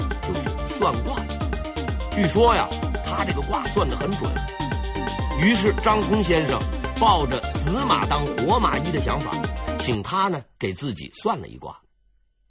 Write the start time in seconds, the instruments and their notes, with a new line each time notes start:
Already playing: string section C4 D4 G4 A4 D5
0.10 synth arpeggio sound D4 D5, string section F5, cross-stick, shekere
0.23 analog synth bass D2, synth arpeggio sound A4 A5, open hi-hat
0.35 analog synth bass D2, synth arpeggio sound D4 D5, mid tom, shekere
0.46 synth arpeggio sound A4 A5, kick, cross-stick, shekere
0.58 analog synth bass D2, synth arpeggio sound D5 D6, shekere
0.70 synth arpeggio sound D4 D5, open hi-hat, mid tom
0.82 analog synth bass D2, synth arpeggio sound F5 F6, cross-stick, shekere
0.94 synth arpeggio sound D5 D6, kick, shekere
1.05 synth arpeggio sound D4 D5, mid tom, shekere
1.17 analog synth bass D2, synth arpeggio sound D4 D5, cross-stick, open hi-hat
1.29 analog synth bass D2, synth arpeggio sound D4 D5, shekere
1.40 string section D#4, synth arpeggio sound D#5 D#6, kick, mid tom, shekere
1.53 analog synth bass D#2, synth arpeggio sound D#5 D#6, cross-stick, shekere
1.64 synth arpeggio sound D#4 D#5, open hi-hat
1.76 analog synth bass D#2, synth arpeggio sound A#3 A#4, mid tom, shekere
1.87 string section A#4, synth arpeggio sound D#5 D#6, kick, cross-stick, shekere
2.00 synth arpeggio sound C5 C6, shekere
2.12 analog synth bass D#2, synth arpeggio sound D#4 D#5, open hi-hat, mid tom
2.23 analog synth bass D#2, synth arpeggio sound D#4 D#5, string section G5, cross-stick, shekere
2.35 synth arpeggio sound D#4 D#5, kick, shekere
2.47 analog synth bass D#2, synth arpeggio sound D#5 D#6, mid tom, shekere
2.59 synth arpeggio sound D#4 D#5, cross-stick, open hi-hat
2.71 analog synth bass D#2, synth arpeggio sound A#3 A#4, shekere
2.82 synth arpeggio sound D#5 D#6, kick, mid tom, shekere
2.94 synth arpeggio sound D#4 D#5, cross-stick, shekere
3.06 analog synth bass D#2, synth arpeggio sound D#4 D#5, open hi-hat
3.18 analog synth bass D#2, synth arpeggio sound D#4 D#5, mid tom, shekere
3.30 synth arpeggio sound G4 G5, string section G4, kick, cross-stick, shekere
3.42 analog synth bass G1, synth arpeggio sound G5 G6, shekere
3.53 synth arpeggio sound D5 D6, open hi-hat, mid tom
3.65 analog synth bass G1, synth arpeggio sound A#5 A#6, cross-stick, shekere
3.77 synth arpeggio sound G5 G6, kick, shekere
3.89 synth arpeggio sound G4 G5, mid tom, shekere
4.01 analog synth bass G1, synth arpeggio sound D5 D6, cross-stick, open hi-hat
4.12 analog synth bass G1, synth arpeggio sound G4 G5, string section D5 A#5, shekere
4.24 synth arpeggio sound E5 E6, kick, mid tom, shekere
4.36 analog synth bass G1, synth arpeggio sound G5 G6, cross-stick, shekere
4.48 synth arpeggio sound G4 G5, open hi-hat
4.60 analog synth bass G1, synth arpeggio sound A#5 A#6, mid tom, shekere
4.71 synth arpeggio sound G5 G6, kick, cross-stick, shekere
4.83 synth arpeggio sound G4 G5, shekere
4.95 analog synth bass G1, synth arpeggio sound G4 G5, open hi-hat, mid tom
5.07 analog synth bass G1, synth arpeggio sound G4 G5, cross-stick, shekere
5.19 string section C4, synth arpeggio sound C5 C6, kick, shekere
5.30 analog synth bass C2, synth arpeggio sound C5 C6, mid tom, shekere
5.42 synth arpeggio sound C4 C5, cross-stick, open hi-hat
5.54 analog synth bass C2, synth arpeggio sound G3 G4, shekere
5.66 synth arpeggio sound C5 C6, kick, mid tom, shekere
5.78 synth arpeggio sound A4 A5, cross-stick, shekere
5.90 analog synth bass C2, synth arpeggio sound C4 C5, open hi-hat
6.01 analog synth bass C2, synth arpeggio sound C4 C5, string section E5, mid tom, shekere
6.13 synth arpeggio sound C4 C5, kick, cross-stick, shekere
6.25 analog synth bass C2, synth arpeggio sound C5 C6, shekere
6.37 synth arpeggio sound C5 C6, open hi-hat, mid tom
6.49 analog synth bass C2, synth arpeggio sound G4 G5, cross-stick, shekere
6.61 synth arpeggio sound C4 C5, kick, shekere
6.73 synth arpeggio sound C4 C5, mid tom, shekere
6.84 analog synth bass C2, synth arpeggio sound C5 C6, cross-stick, open hi-hat
6.96 analog synth bass C2, synth arpeggio sound C4 C5, shekere
7.08 synth arpeggio sound D4 D5, string section D4, kick, shekere
7.20 analog synth bass D2, synth arpeggio sound D5 D6, mid tom, shekere
7.31 synth arpeggio sound A4 A5, cross-stick, open hi-hat
7.42 analog synth bass D2, string section A4, synth arpeggio sound F5 F6, shekere
7.55 synth arpeggio sound D5 D6, kick, mid tom, shekere
7.67 synth arpeggio sound D4 D5, cross-stick, shekere
7.79 analog synth bass D2, synth arpeggio sound A4 A5, open hi-hat
7.91 analog synth bass D2, synth arpeggio sound D4 D5, string section F5, mid tom, shekere
8.02 synth arpeggio sound A4 A5, kick, cross-stick, shekere
8.14 analog synth bass D2, synth arpeggio sound D5 D6, shekere
8.26 synth arpeggio sound D4 D5, open hi-hat, mid tom
8.38 analog synth bass D2, synth arpeggio sound F5 F6, cross-stick, shekere
8.49 synth arpeggio sound D5 D6, kick, shekere
8.61 synth arpeggio sound D4 D5, mid tom, shekere
8.73 analog synth bass D2, synth arpeggio sound D4 D5, cross-stick, open hi-hat
8.85 analog synth bass D2, synth arpeggio sound D4 D5, shekere
8.97 string section D#4, synth arpeggio sound D#5 D#6, kick, mid tom, shekere
9.09 analog synth bass D#2, string section A#4, synth arpeggio sound D#5 D#6, cross-stick, shekere
9.20 synth arpeggio sound D#4 D#5, open hi-hat
9.32 analog synth bass D#2, synth arpeggio sound A#3 A#4, mid tom, shekere
9.41 synth arpeggio sound D#5 D#6, string section G5, kick, cross-stick, shekere
9.56 synth arpeggio sound C5 C6, shekere
9.68 analog synth bass D#2, synth arpeggio sound D#4 D#5, open hi-hat, mid tom
9.79 analog synth bass D#2, synth arpeggio sound D#4 D#5, cross-stick, shekere
9.91 synth arpeggio sound D#4 D#5, kick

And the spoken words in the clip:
就是算卦，据说呀，他这个卦算的很准。于是张聪先生抱着死马当活马医的想法，请他呢给自己算了一卦。